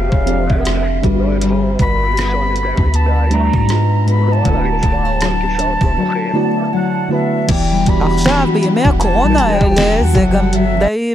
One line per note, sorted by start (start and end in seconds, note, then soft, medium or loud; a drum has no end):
0.00 0.10 F1 loud
0.00 0.25 F3 medium
0.00 1.03 F3 medium
0.00 0.65 A3 medium
0.00 0.26 C4 medium
0.00 0.27 D4 medium
0.00 0.27 G4 medium
0.00 1.82 G4 medium
0.00 0.28 A4 medium
0.00 0.29 D5 medium
0.00 0.53 F5 medium
0.12 0.48 E1 loud
0.12 kick medium
0.25 0.93 F3 medium
0.25 0.94 C4 medium
0.25 1.79 D4 medium
0.25 0.94 G4 medium
0.25 0.95 A4 medium
0.25 0.95 D5 medium
0.25 closed hi-hat medium
0.50 1.01 F1 loud
0.50 1.05 E5 medium
0.50 kick loud
0.65 1.45 A3 medium
0.65 cross-stick loud
0.65 closed hi-hat medium
1.02 1.76 G1 loud
1.02 2.35 G3 medium
1.02 1.41 G3 medium
1.02 2.36 D4 medium
1.02 2.36 F#4 medium
1.02 2.37 A4 medium
1.02 2.37 B4 medium
1.02 kick loud
1.02 closed hi-hat soft
1.41 3.78 G3 medium
1.41 closed hi-hat medium
1.79 2.73 G1 loud
1.79 3.31 F#4 medium
1.79 2.97 B5 loud
1.79 kick loud
1.79 closed hi-hat medium
2.17 2.93 B3 medium
2.17 cross-stick loud
2.17 closed hi-hat medium
2.56 closed hi-hat medium
2.77 3.50 D2 medium
2.77 kick loud
2.94 4.07 B3 medium
2.94 3.35 A5 loud
2.94 closed hi-hat medium
3.30 3.69 G3 medium
3.30 3.70 A3 medium
3.30 3.68 D4 medium
3.30 3.53 E4 medium
3.30 3.69 F#4 medium
3.30 3.70 D5 medium
3.30 4.08 A#5 loud
3.30 closed hi-hat medium
3.53 4.42 G#2 loud
3.53 3.78 F#4 medium
3.53 kick loud
3.68 4.02 G#2 medium
3.68 4.54 G#2 medium
3.68 4.02 G#3 medium
3.68 4.03 D4 medium
3.68 4.03 F4 medium
3.68 4.04 B4 medium
3.68 cross-stick loud
3.68 closed hi-hat medium
4.06 4.40 G#2 medium
4.06 4.40 G#3 medium
4.06 4.83 B3 medium
4.06 4.41 D4 medium
4.06 4.41 F4 medium
4.06 4.42 B4 medium
4.06 4.33 B5 loud
4.06 closed hi-hat soft
4.32 6.74 A5 loud
4.43 4.82 D1 loud
4.43 5.77 D3 medium
4.43 7.48 D3 medium
4.43 5.77 A3 medium
4.43 5.78 E4 medium
4.43 4.53 F4 medium
4.43 5.79 B4 medium
4.43 kick loud
4.43 closed hi-hat medium
4.53 5.82 F#4 medium
4.83 5.77 D1 loud
4.83 5.05 A3 medium
4.83 kick loud
4.83 closed hi-hat medium
5.05 6.34 B3 medium
5.21 5.97 F#3 medium
5.21 cross-stick loud
5.21 closed hi-hat medium
5.59 5.81 D4 medium
5.59 closed hi-hat medium
5.81 5.96 D1 loud
5.81 7.58 E4 medium
5.81 kick loud
5.97 6.72 F#3 medium
6.33 7.01 D3 medium
6.33 7.01 A3 medium
6.33 7.10 B3 medium
6.33 7.02 E4 medium
6.33 7.02 F#4 medium
6.33 6.37 D5 medium
6.33 7.03 D5 medium
6.57 6.72 E5 medium
6.73 7.71 F#3 medium
6.73 6.93 F#5 medium
6.73 7.09 F#5 medium
6.95 7.45 A5 medium
7.08 7.43 D3 medium
7.08 7.44 A3 medium
7.08 7.87 B3 medium
7.08 7.44 E4 medium
7.08 7.45 F#4 medium
7.12 7.45 B4 loud
7.12 7.52 E5 medium
7.47 7.85 E1 loud
7.47 7.81 E3 medium
7.47 9.01 E3 medium
7.47 7.82 B3 medium
7.47 7.82 E4 medium
7.47 7.83 G4 medium
7.47 7.83 D5 medium
7.47 7.90 G5 loud
7.47 kick loud
7.47 closed hi-hat medium
7.47 crash medium
7.71 9.22 G3 medium
7.85 8.44 E1 loud
7.85 9.19 E3 medium
7.85 9.19 B3 medium
7.85 8.24 D4 medium
7.85 9.20 F#4 medium
7.85 9.20 G4 medium
7.85 9.21 D5 medium
7.85 8.64 B5 loud
7.85 kick loud
7.85 closed hi-hat medium
8.09 8.47 F#4 medium
8.24 8.62 D4 medium
8.24 snare loud
8.24 closed hi-hat medium
8.47 8.85 F#4 medium
8.63 9.38 D4 medium
8.63 closed hi-hat medium
8.85 9.25 E1 loud
8.85 9.99 F#4 medium
8.85 kick loud
9.01 10.56 E3 medium
9.01 9.55 A5 loud
9.01 closed hi-hat medium
9.23 9.41 B1 loud
9.23 10.15 G3 medium
9.38 9.60 E1 medium
9.38 9.76 D4 medium
9.38 closed hi-hat medium
9.53 10.05 G5 loud
9.61 10.00 E1 loud
9.61 kick loud
9.76 10.24 D4 medium
9.76 snare loud
9.76 closed hi-hat medium
9.99 10.14 E2 loud
9.99 10.88 F#4 medium
10.04 10.56 F#5 medium
10.13 10.54 F#1 loud
10.13 10.81 F#3 medium
10.13 10.52 F#3 medium
10.13 10.81 F#4 medium
10.13 10.82 A4 medium
10.13 10.82 C#5 medium
10.13 10.82 E5 medium
10.13 kick loud
10.13 closed hi-hat soft
10.37 10.88 A4 medium
10.53 10.88 G1 medium
10.53 10.88 F#3 medium
10.53 10.88 E5 loud
10.53 closed hi-hat medium
10.75 10.88 C#4 medium